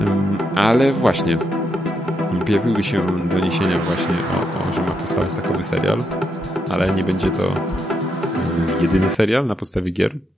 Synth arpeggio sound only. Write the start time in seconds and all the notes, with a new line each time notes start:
0.07 G3
0.17 D3
0.29 E3
0.40 E3
0.51 F3
0.62 E3
0.74 B3
0.84 E3
0.96 G3
1.07 D3
1.19 E3
1.29 E3
1.41 F3
1.52 E3
1.63 B3
1.74 E3
1.86 G3
1.96 D3
2.08 E3
2.19 E3
2.31 F3
2.41 E3
2.53 B3
2.63 E3
2.75 G3
2.86 D3
2.98 E3
3.08 E3
3.20 F3
3.31 E3
3.42 B3
3.53 E3
3.65 G3
3.75 D3
3.87 E3
3.98 E3
4.10 F3
4.20 E3
4.32 B3
4.43 E3
4.54 G3
4.65 D3
4.77 E3
4.87 E3
4.99 F3
5.10 E3
5.22 B3
5.32 E3
5.44 G3
5.55 D3
5.66 E3
5.77 E3
5.89 F3
5.99 E3
6.11 B3
6.22 E3
6.33 G3
6.44 D3
6.56 E3
6.66 E3
6.78 F3
6.89 E3
7.00 B3
7.11 E3
7.23 G3
7.33 D3
7.45 E3
7.56 E3
7.68 F3
7.78 E3
7.90 B3
8.01 E3
8.13 G3
8.23 D3
8.35 E3
8.46 E3
8.58 F3
8.68 E3
8.80 B3
8.91 E3
9.02 G3